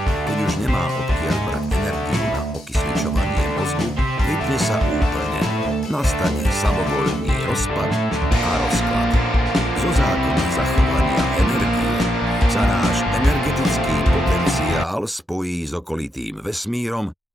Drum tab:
CC |----------------|----------------|----------------|----------------|
HH |o-o-o-o-o-o-o-o-|o-o-o-o-o-o-o-o-|o-o-o-o-o-o-o-o-|o-o-o-o-o-o-o-o-|
SD |----o-------o---|----o-------o---|----o-------o---|----o-------o---|
T1 |----------------|----------------|----------------|----------------|
T2 |----------------|----------------|----------------|----------------|
FT |----------------|----------------|----------------|----------------|
BD |o-----o---o-----|o---------o---o-|o-----o-o-----o-|o---------o---o-|

CC |----------------|x---x---x---x---|x---x---x---x---|x---x---x---x---|
HH |o-o-o-o---------|----------------|----------------|----------------|
SD |----o--o----o-o-|----o------oo---|----o-------o---|----o-------o---|
T1 |--------o-------|----------------|----------------|----------------|
T2 |-----------o----|----------------|----------------|----------------|
FT |---------------o|----------------|----------------|----------------|
BD |o-----o--o------|o-------o-o-----|o-------o-o---o-|--------o-o-----|

CC |x---x---x---x---|
HH |----------------|
SD |----o------oo---|
T1 |----------------|
T2 |----------------|
FT |----------------|
BD |o-------o-o-----|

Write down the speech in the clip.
Keď už nemá odkiaľ brať energiu na okysličovanie mozgu, vypne sa úplne. Nastane samovolný rozpad a rozklad. Zo zákona zachovania energie sa náš energetický potenciál spojí s okolitým vesmírom